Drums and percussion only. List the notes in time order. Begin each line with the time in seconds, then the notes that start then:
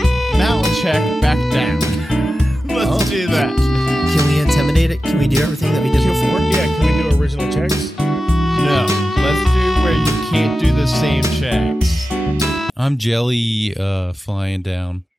0.04 kick, closed hi-hat
0.34 kick, closed hi-hat
0.63 snare, closed hi-hat, tambourine
0.93 closed hi-hat
1.22 kick, closed hi-hat
1.51 closed hi-hat
1.81 snare, closed hi-hat, tambourine
2.11 closed hi-hat
2.39 kick, closed hi-hat
2.69 closed hi-hat
2.99 snare, closed hi-hat, tambourine
3.28 closed hi-hat
3.57 kick, closed hi-hat
3.87 closed hi-hat
4.06 snare
4.17 snare, closed hi-hat, tambourine
4.46 kick, closed hi-hat
4.76 kick, closed hi-hat
5.05 closed hi-hat
5.35 snare, closed hi-hat, tambourine
5.64 closed hi-hat
5.93 kick, closed hi-hat
6.22 closed hi-hat
6.52 snare, closed hi-hat, tambourine
6.81 kick, closed hi-hat
7.11 kick, closed hi-hat
7.40 closed hi-hat
7.69 snare, closed hi-hat, tambourine
7.99 closed hi-hat
8.28 kick, closed hi-hat
8.58 closed hi-hat
8.88 snare, closed hi-hat, tambourine
9.17 kick, closed hi-hat
9.46 kick, closed hi-hat
9.76 kick, closed hi-hat
10.05 snare, closed hi-hat, tambourine
10.35 closed hi-hat
10.64 kick, closed hi-hat
10.94 closed hi-hat
11.23 snare, closed hi-hat, tambourine
11.51 closed hi-hat
11.81 kick, crash
12.10 closed hi-hat
12.40 snare, closed hi-hat, tambourine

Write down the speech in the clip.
Mountain check back down. let's Oh, do that. Can we intimidate it? Can we do everything that we did Can- before? Yeah, can we do original checks? No, let's do where you can't do the same checks. I'm jelly uh flying down.